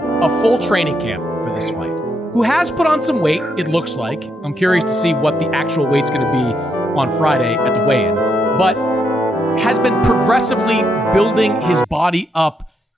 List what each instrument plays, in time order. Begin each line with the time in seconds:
0.01 bass trombone D2, trombone B3, flugelhorn D4, cornet D5
0.30 bass trombone E2
0.58 bass trombone F2, trombone F3, flugelhorn D4, cornet D5
0.88 bass trombone D2
1.15 bass trombone E2, trombone E3, flugelhorn A4, cornet C5
1.45 bass trombone A2
1.73 bass trombone E2, flugelhorn G#4, cornet B4
2.03 bass trombone B2, trombone G#3
2.31 bass trombone A2, trombone A3, cornet C5, flugelhorn C5
2.61 trombone B3
2.91 trombone C4
3.19 trombone D4
3.49 trombone C4
3.78 trombone B3
4.08 trombone A3
4.37 trombone G3
4.67 bass trombone C3, trombone A3, flugelhorn A4, cornet E5
4.74 cornet D5
4.81 cornet E5
4.95 bass trombone A2, flugelhorn C5
5.25 bass trombone G2, trombone E3, cornet E5
5.56 bass trombone A2
5.83 bass trombone B2, trombone D3, flugelhorn B4, cornet G5
6.12 bass trombone E2, flugelhorn B4
6.41 bass trombone F2, flugelhorn A4, cornet F5
6.72 bass trombone G2, trombone F3, cornet D5
7.00 bass trombone G#2, trombone E3, flugelhorn G#4, cornet E5
7.29 bass trombone G#2, flugelhorn C5
7.57 bass trombone B2, trombone G#3, flugelhorn B4
7.86 bass trombone B2, flugelhorn E5
8.15 bass trombone A2, trombone A3, flugelhorn C5, cornet E5
8.44 bass trombone G2, flugelhorn B4
8.72 bass trombone A2, trombone C4, flugelhorn A4, cornet C5
9.03 bass trombone A2, cornet B4
9.32 bass trombone G2, trombone E3, flugelhorn E4, cornet G4
9.60 bass trombone B2, trombone G3
9.89 bass trombone B2, flugelhorn B3
10.18 bass trombone E2
10.47 bass trombone F#2, trombone F#3, flugelhorn A3, cornet A4
10.76 bass trombone F#2, trombone F#3
11.04 bass trombone A2, trombone E3, cornet C5
11.32 bass trombone A2, flugelhorn C4
11.62 bass trombone B2, trombone D#3, flugelhorn B3, cornet B4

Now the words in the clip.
a full training camp for this fight, who has put on some weight, it looks like. I'm curious to see what the actual weight's going to be on Friday at the weigh in. But has been progressively building his body up